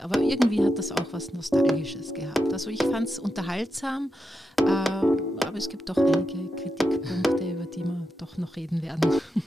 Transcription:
0.14 tine electric piano C#4 E4 F#4 A4, kick
0.42 kick
0.58 tine electric piano C#4 E4 F#4 A4
0.97 kick
1.52 tine electric piano C#4 E4 F#4 C#5
1.69 kick
2.36 tine electric piano C#4 E4 F#4 A4, kick
2.80 tine electric piano C#4 E4 F#4 B4, kick
4.58 tine electric piano C#4 E4 F#4 A4, kick
4.86 kick
5.02 tine electric piano C#4 E4 F#4 A4
5.42 kick
5.97 tine electric piano C#4 E4 F#4 C#5
6.14 kick
6.80 tine electric piano C#4 E4 F#4 A4, kick
7.25 tine electric piano C#4 E4 F#4 B4, kick
9.02 tine electric piano C#4 E4 F#4 A4, kick

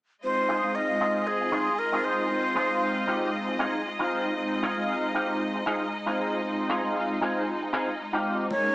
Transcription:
0.23 analog polysynth G#3 C4 D#4 F4 C5, string section G#3 F4 D#5, flute C5
0.49 clean electric guitar D#4 F4 G#4
0.63 analog polysynth G#3 C4 D#4 F4 F5
0.75 flute D#5
1.00 analog polysynth G#3 C4 D#4 F4 C5, clean electric guitar D#4 F4 G#4
1.27 flute G#4
1.41 muted clean electric guitar stroke
1.52 analog polysynth G#3 C4 D#4 F4 C5, clean electric guitar D#4 F4 G#4
1.79 flute A#4
1.92 analog polysynth G#3 C4 D#4 F4 C5, clean electric guitar D#4 F4 G#4
2.04 flute C5
2.30 analog polysynth G#3 C4 D#4 F4 C5
2.56 clean electric guitar D#4 F4 G#4
2.70 analog polysynth G#3 C4 D#4 F4 F5
3.07 analog polysynth G#3 C4 D#4 F4 C5, clean electric guitar D#4 F4 G4
3.48 muted clean electric guitar stroke
3.59 analog polysynth G#3 C4 D#4 F4 C5, clean electric guitar D#4 F4 G#4
3.99 analog polysynth G#3 C4 D#4 F4 C5, clean electric guitar D#4 F4 G#4
4.37 analog polysynth G#3 C4 D#4 F4 C5, string section D#4
4.63 clean electric guitar D#4 F4 G#4
4.77 analog polysynth G#3 C4 D#4 F4 F5
5.14 analog polysynth G#3 C4 D#4 F4 C5, clean electric guitar D#4 F4 G4
5.54 muted clean electric guitar stroke
5.66 analog polysynth G#3 C4 D#4 F4 C5, clean electric guitar D#4 F4 G#4
6.06 analog polysynth G#3 C4 D#4 F4 C5, clean electric guitar D#4 F4 G#4
6.44 analog polysynth G#3 C4 D#4 F4 C5
6.69 clean electric guitar D#4 F4 G#4
6.83 analog polysynth G#3 C4 D#4 F4 F5
7.21 analog polysynth G#3 C4 D#4 F4 C5, clean electric guitar D#4 F4 G#4
7.61 muted clean electric guitar stroke
7.73 analog polysynth G#3 C4 D#4 F4 C5, clean electric guitar D#4 F4 G#4
8.13 analog polysynth G#3 C4 D#4 F4 C5, clean electric guitar D#4 F4 G4
8.50 analog polysynth G#3 A#3 C#4 D#4 A#4, string section G#3 C#4, flute C#5, high conga

